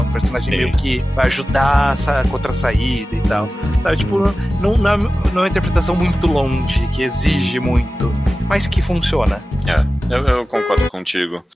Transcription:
Already playing: F#3 A#3 E4 G#4
0.00 C#2
0.12 closed hi-hat
0.23 kick, snare, high conga
0.37 A#1, closed hi-hat
0.47 F#1, open hi-hat, high conga
0.61 E1, closed hi-hat, high conga
0.72 F#1 F#3 C#4 D#4 A#4, kick, closed hi-hat, muted conga
0.97 F#1, closed hi-hat, muted conga
1.12 closed hi-hat
1.23 kick, snare, high conga
1.48 F#1, closed hi-hat, low conga
1.62 closed hi-hat, low conga
1.73 C#2, kick, closed hi-hat, muted conga
1.87 closed hi-hat
1.99 A#1, closed hi-hat, muted conga
2.12 closed hi-hat
2.24 G#1, kick, snare, high conga
2.39 closed hi-hat
2.49 F#1, open hi-hat, high conga
2.62 closed hi-hat, high conga
2.74 G#1 G#3 B3 F#4, kick, closed hi-hat, muted conga
3.00 closed hi-hat
3.12 G#1, closed hi-hat
3.24 G#2, kick, snare, high conga
3.39 closed hi-hat
3.50 closed hi-hat
3.63 D#2, closed hi-hat, low conga
3.74 kick, closed hi-hat, muted conga
3.88 G#1
4.00 G#2, closed hi-hat, muted conga, low conga
4.13 closed hi-hat
4.25 kick, snare, high conga
4.38 B1, closed hi-hat
4.50 E1 F#3 D#4 E4 G#4, open hi-hat, high conga
4.63 F#1, closed hi-hat, high conga
4.75 E1, kick, closed hi-hat, muted conga
5.00 E1, closed hi-hat
5.13 closed hi-hat
5.25 kick, snare, high conga
5.39 closed hi-hat
5.50 G#1, closed hi-hat, low conga
5.63 closed hi-hat, low conga
5.75 F#1, kick, closed hi-hat, muted conga
6.00 E1, closed hi-hat, muted conga
6.14 closed hi-hat
6.26 G#1, kick, snare, high conga
6.40 closed hi-hat
6.51 E1, open hi-hat, high conga
6.64 closed hi-hat, high conga
6.76 F#1 F#3 A#3, kick, closed hi-hat, muted conga
7.00 closed hi-hat, muted conga
7.14 F#1, closed hi-hat
7.26 F#2, kick, snare, high conga
7.40 closed hi-hat
7.51 closed hi-hat
7.63 E2, closed hi-hat, low conga
7.75 kick, closed hi-hat, muted conga
8.00 C#2, closed hi-hat, muted conga, low conga
8.14 closed hi-hat
8.26 kick, snare, high conga
8.40 A#1, closed hi-hat
8.51 F#1, open hi-hat, high conga
8.64 E1, closed hi-hat, high conga
8.76 F#1, kick, closed hi-hat, muted conga
8.89 closed hi-hat
9.01 F#1, closed hi-hat, muted conga
9.15 closed hi-hat
9.26 kick, snare, high conga
9.40 closed hi-hat
9.51 F#1, closed hi-hat, low conga
9.65 closed hi-hat, low conga
9.77 C#2, kick, closed hi-hat, muted conga
10.02 A#1, closed hi-hat, muted conga
10.15 closed hi-hat
10.28 kick, crash
10.55 G#4
10.77 G#1 F#3 B3 G#4 B4, kick, crash, muted conga

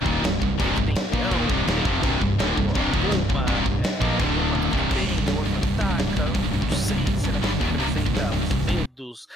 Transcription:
0.04 D#1 D#2 A#2 D#3, kick
0.22 C1 C2 G2, snare, crash
0.40 C1 C2 G2, kick
0.58 C1 C2 G2 C3, kick, crash
0.76 C1 C2 G2, kick
0.95 snare, crash
1.12 A#1 A#2 F3 A#3, kick
1.30 D#1 D#2 A#2 D#3, kick, crash
1.48 C1 C2 G2 C3, kick
1.66 D#1 D#2 A#2 D#3, snare, crash
1.85 F1 F2 C3 F3, kick
2.02 C1 C2 G2 C3, kick, crash
2.20 C1 C2 G2, kick
2.38 D1 D2 A2 D3, snare, crash
2.57 C1 C2 G2, kick
2.67 snare
2.74 C1 C2 G2 C3, kick, crash
2.93 D#1 D#2 A#2 D#3, kick
3.11 C1 C2 G2, snare, crash
3.29 C1 C2 G2, kick
3.47 C1 C2 G2 C3, kick, crash
3.65 C1 C2 G2, kick
3.84 snare, crash
4.01 A#1 A#2 F3 A#3, kick
4.19 D1 D2 A2 D3, kick, crash
4.55 high tom
4.72 C1 C2 G2 C3, kick
4.90 C1 C2 G2 C3, kick, crash
4.99 C2 G2
5.08 C1 C2 G2, open hi-hat
5.17 C2 G2, kick
5.26 C1 C2 G2, snare, open hi-hat
5.44 C1 C2 G2, open hi-hat
5.53 C2 G2
5.61 C1 C2 G2, kick, open hi-hat
5.80 C1 C2 G2, kick, open hi-hat
5.89 C2 G2
5.98 C1 C2 G2, snare, open hi-hat
6.07 C2 G2
6.16 C1 C2 G2, kick, open hi-hat
6.26 C2 G2
6.34 C1 C2 G2, kick, open hi-hat
6.43 C2 G2
6.52 C1 C2 G2, open hi-hat
6.61 C2 G2, kick
6.70 C1 C2 G2, snare, open hi-hat
6.88 C1 C2 G2, open hi-hat
6.96 C2 G2
7.05 C1 C2 G2, kick, open hi-hat
7.18 snare
7.24 F#1 C2 G2, kick, open hi-hat
7.33 C2 G2
7.41 G1 G2 D3 G3, snare, open hi-hat
7.51 G2 D3
7.60 D#1 D#2 A#2 D#3, kick, open hi-hat
7.69 D#2 A#2
7.78 C1 C2 G2 C3, open hi-hat
7.87 C2 G2
7.96 C1 C2 G2, open hi-hat
8.05 C2 G2, kick
8.14 C1 C2 G2, snare, open hi-hat
8.32 C1 C2 G2, open hi-hat
8.41 C2 G2
8.50 C1 C2 G2, kick, open hi-hat
8.61 snare
8.68 C1 C2 G2, kick, open hi-hat
8.77 C2 G2

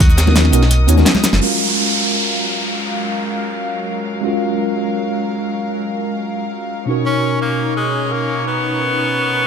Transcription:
Already playing: D#2 F#4 A#4 D#5 D#6
0.00 kick, closed hi-hat
0.09 closed hi-hat, shaker
0.17 snare, closed hi-hat, shaker
0.26 B3 C#4 D#4 F#4 A#4, snare, high conga
0.35 snare, closed hi-hat
0.45 snare
0.52 B1 B3 C#4 D#4 F#4 A#4, closed hi-hat, shaker
0.63 snare
0.71 closed hi-hat
0.87 D#2 B3 C#4 D#4 F#4 C#5, closed hi-hat, shaker
0.96 B3 C#4 D#4 F#4 A#4, snare, high conga, shaker
1.05 snare, closed hi-hat
1.15 snare, high conga
1.23 snare, closed hi-hat, shaker
1.33 F#1, snare
1.39 F#3 G#3 C#4 F4 F#4 A#4 F5, downlifter
1.44 A#4
4.21 G#3 C#4 F4 F#4
4.26 A#4
6.86 B2 C#4 D#4 F#4 A#4 C#5
6.91 A#4
7.06 C#4
7.42 A#3
7.77 G#3
8.12 A#3
8.47 B3

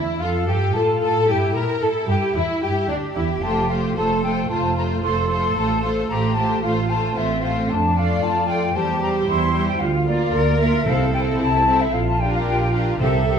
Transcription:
Already playing: E2 E4 E5
0.19 F2 F4 A4 F5
0.47 G2 G4 G5
0.74 A2 F4 A4 A5
1.01 A2 A4 A5
1.27 G2 E4 G4 G5
1.54 A#2 A#4 A#5
1.80 A2 E4 A4 A5
2.08 G2 G4 G5
2.35 E2 E4 E5
2.62 G2 G4 G5
2.88 D2 D4 G4 D5
3.14 E2 E4 E5
3.42 F1 A3 F4 C5 A5
3.68 A3 F4 C5 F5
3.96 F1 A3 F4 A4 C5 A5
4.23 A3 F4 C5 G5
4.49 F1 A3 F4 C5 A5
4.76 A3 F4 C5 A#5
5.03 F1 A3 F4 A4 C5 C6
5.29 A3 F4 C5 C6
5.56 A1 A3 F4 C5 A5
5.82 A3 F4 C5 C6
6.09 A1 A3 F4 G4 C5 A#5
6.35 A3 F4 C5 A5
6.63 A1 A3 F4 C5 F5
6.88 A3 F4 C5 A5
7.15 A1 A3 C4 F4 C5 E5
7.42 A3 F4 C5 F5
7.69 F2 D4 A5
7.95 A3 F4 D5 F5
8.22 F2 F4 A5
8.48 A3 F4 D5 G5
8.75 E2 G3 G4 C5 A5
9.01 G3 G4 C5 A#5
9.28 E2 E4 C6
9.54 G3 G4 C5
9.67 G5
9.80 D2 F4 F5
10.06 A#3 F4 A#4 D5
10.33 D2 A#4
10.59 A#3 F4 A#4 E5
10.86 C2 C3 C4 E4 A4 F5
11.12 C4 E4 A4 G5
11.40 C2 E4 A5
11.67 C4 E4 A4
11.81 E5
11.93 A#1 F4 F5
12.07 A5
12.20 D4 G4 A#4 G5
12.34 F5
12.47 A#1 G5
12.61 G5
12.72 D4 G4 A#4 F5
13.00 C2 C3 C4 G4 A4 A#4 E5
13.27 C4 G4 A#4

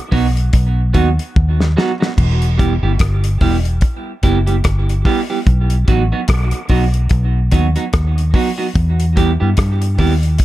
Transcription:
0.11 B1 F#3 B3 D#4 F#4, kick, open hi-hat
0.37 closed hi-hat
0.53 B1, kick, closed hi-hat
0.93 D#2 F#3 B3 D#4 F#4, kick, closed hi-hat
1.19 closed hi-hat
1.36 D#2, kick
1.60 snare
1.76 F#3 B3 D#4 F#4, snare
2.00 F#3 B3 D#4 F#4, snare
2.18 E1, kick, crash
2.42 closed hi-hat
2.58 G3 B3 E4 G4, kick, closed hi-hat
2.83 G1 G3 B3 E4 G4
2.99 G1, kick, cross-stick, closed hi-hat
3.24 closed hi-hat
3.41 E1 G3 B3 E4 G4, kick, open hi-hat
3.65 closed hi-hat
3.81 kick, closed hi-hat
4.23 F#1 G3 B3 E4 G4, kick, closed hi-hat
4.47 G3 B3 E4 G4, closed hi-hat
4.64 G1, kick, cross-stick, closed hi-hat
4.89 closed hi-hat
5.05 G3 B3 E4 G4, kick, open hi-hat
5.30 G3 B3 E4 G4
5.47 B1, kick, closed hi-hat
5.70 closed hi-hat
5.88 A1 F#3 B3 D#4 F#4, kick, closed hi-hat
6.12 F#3 B3 D#4 F#4
6.28 B1, kick, cross-stick, closed hi-hat
6.51 closed hi-hat
6.69 B1 F#3 B3 D#4 F#4, kick, open hi-hat
6.94 closed hi-hat
7.09 B1, kick, closed hi-hat
7.52 D#2 F#3 B3 D#4 F#4, kick, closed hi-hat
7.76 F#3 B3 D#4 F#4, closed hi-hat
7.93 D#2, kick, cross-stick, closed hi-hat
8.18 closed hi-hat
8.34 F#3 B3 D#4 F#4, kick, open hi-hat
8.58 F#3 B3 D#4 F#4
8.76 E2, kick, closed hi-hat
9.00 closed hi-hat
9.16 G3 B3 E4 G4, kick, closed hi-hat
9.40 G2 G3 B3 E4 G4
9.57 G2, kick, cross-stick, closed hi-hat
9.82 closed hi-hat
9.98 D#2 G3 B3 E4 G4, kick, open hi-hat
10.23 closed hi-hat
10.38 kick, closed hi-hat

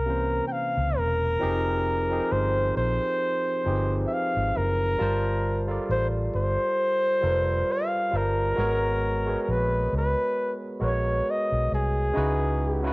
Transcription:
Already playing: C2 A#4
0.06 C3 E3 A#3 C#4
0.10 C5
0.47 G5
0.52 F5
0.77 C#2
0.97 E1 A#4
1.39 F1 F3 C4 D#4 G4 G#4 A#4
2.09 F3 C4 D#4 G4 G#4
2.14 A4
2.20 A#4
2.32 G1 C5
2.77 A#1 C5
3.65 G1 F3 C4 D#4 G4 G#4
3.69 B4
3.76 C5
4.07 E5
4.13 F5
4.36 G#1
4.57 F#1 A#4
4.98 G1 G3 F4 A#4 C5 A5
5.67 G3 F4 A4 A#4
5.71 D5
5.89 A1 C5
6.35 G1 C5
7.21 F1 G3 F4 A4 A#4
7.26 B4
7.32 C5
7.72 F5
8.11 G1 G3 F4 A#4 A5
8.15 A#4 C5
8.56 G#1 G#3 B3 F#4 A#4
8.60 C#5
9.26 G#3 F#4 G#4 B4 C#5
9.36 D#5
9.43 A#4
9.49 A#1 B4
9.93 C#2
9.97 B4
10.80 A#1 G#3 F#4 A#4 B4 C#5
10.86 C#5
11.30 D#5
11.52 B1
11.72 C2 G#4
12.13 C#2 C#3 G#3 D#4 E4 F#4
12.18 B4
12.83 C#3 G#3 D#4 E4 F#4
12.87 B4

